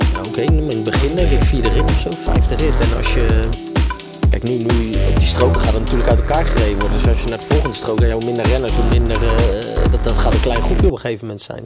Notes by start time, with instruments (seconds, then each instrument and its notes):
Already playing: ambient pad E4 G4 F#5
0.01 kick, snare, closed hi-hat, cabasa
0.15 closed hi-hat, cabasa, high woodblock
0.25 open hi-hat, ride
0.39 closed hi-hat, cabasa
0.48 kick, closed hi-hat, cabasa
0.63 cabasa
0.71 open hi-hat, ride
0.86 closed hi-hat, cabasa
0.94 kick, snare, closed hi-hat, cabasa
1.09 open hi-hat, cabasa
1.18 detuned saw bass G1, open hi-hat, ride
1.32 closed hi-hat, cabasa
1.42 detuned saw bass E1, kick, closed hi-hat, cabasa
1.56 closed hi-hat, cabasa
1.65 detuned saw bass F#1, open hi-hat, ride, high woodblock
1.79 closed hi-hat, cabasa, high woodblock
1.88 kick, snare, closed hi-hat, cabasa
2.03 closed hi-hat, cabasa
2.12 open hi-hat, ride
2.26 detuned saw bass E1, closed hi-hat, cabasa
2.35 detuned saw bass E1, ambient pad D5, kick, closed hi-hat, cabasa
2.50 cabasa
2.59 open hi-hat, ride
2.73 closed hi-hat, cabasa
2.82 detuned saw bass E1, kick, snare, closed hi-hat, cabasa
2.97 cabasa
3.06 open hi-hat, ride, high woodblock
3.20 closed hi-hat, cabasa
3.29 detuned saw bass E1, kick, closed hi-hat, cabasa
3.43 open hi-hat, cabasa
3.53 open hi-hat, ride
3.67 closed hi-hat, cabasa
3.76 kick, snare, closed hi-hat, cabasa
3.90 closed hi-hat, cabasa, high woodblock
4.00 open hi-hat, ride
4.14 closed hi-hat, cabasa
4.23 kick, closed hi-hat, cabasa
4.38 cabasa
4.46 open hi-hat, ride
4.61 closed hi-hat, cabasa
4.69 kick, snare, closed hi-hat, cabasa
4.84 open hi-hat, cabasa
4.93 detuned saw bass G1, open hi-hat, ride
5.07 closed hi-hat, cabasa
5.17 detuned saw bass E2, kick, closed hi-hat, cabasa
5.31 closed hi-hat, cabasa
5.40 open hi-hat, ride, high woodblock
5.54 detuned saw bass E1, closed hi-hat, cabasa, high woodblock
5.63 kick, snare, closed hi-hat, cabasa
5.78 closed hi-hat, cabasa
5.87 detuned saw bass E1, open hi-hat, ride
6.01 closed hi-hat, cabasa
6.11 detuned saw bass E1, ambient pad F#5, kick, closed hi-hat, cabasa
6.25 cabasa
6.34 open hi-hat, ride
6.48 closed hi-hat, cabasa
6.57 detuned saw bass E1, kick, snare, closed hi-hat, cabasa
6.72 cabasa
6.81 open hi-hat, ride, high woodblock
6.95 closed hi-hat, cabasa
7.04 detuned saw bass E1, kick, closed hi-hat, cabasa
7.18 open hi-hat, cabasa
7.28 open hi-hat, ride
7.42 closed hi-hat, cabasa
7.51 kick, snare, closed hi-hat, cabasa
7.65 closed hi-hat, cabasa, high woodblock
7.75 open hi-hat, ride
7.89 closed hi-hat, cabasa
7.98 kick, closed hi-hat, cabasa
8.13 cabasa
8.21 open hi-hat, ride
8.36 closed hi-hat, cabasa
8.44 kick, snare, closed hi-hat, cabasa
8.59 open hi-hat, cabasa
8.68 detuned saw bass G1, open hi-hat, ride
8.82 closed hi-hat, cabasa
8.92 detuned saw bass E1, kick, closed hi-hat, cabasa
9.06 closed hi-hat, cabasa
9.15 detuned saw bass F#1, open hi-hat, ride, high woodblock
9.29 closed hi-hat, cabasa, high woodblock
9.38 kick, snare, closed hi-hat, cabasa
9.53 closed hi-hat, cabasa
9.62 open hi-hat, ride
9.76 detuned saw bass E1, closed hi-hat, cabasa
9.85 detuned saw bass E1, ambient pad A4, kick, closed hi-hat, cabasa
10.00 cabasa
10.09 open hi-hat, ride
10.23 closed hi-hat, cabasa
10.32 detuned saw bass E1, kick, snare, closed hi-hat, cabasa
10.47 cabasa
10.56 open hi-hat, ride, high woodblock
10.70 closed hi-hat, cabasa
10.79 detuned saw bass E1, kick, closed hi-hat, cabasa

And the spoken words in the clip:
ja, Oké, in het begin het denk ik vierde rit of zo, vijfde rit. En als je... Kijk, nu, nu op die stroken gaat het natuurlijk uit elkaar gereden worden. Dus als je naar de volgende strook, ja, hoe minder renners, hoe minder... eh, dat, dat gaat een klein groepje op een gegeven moment zijn.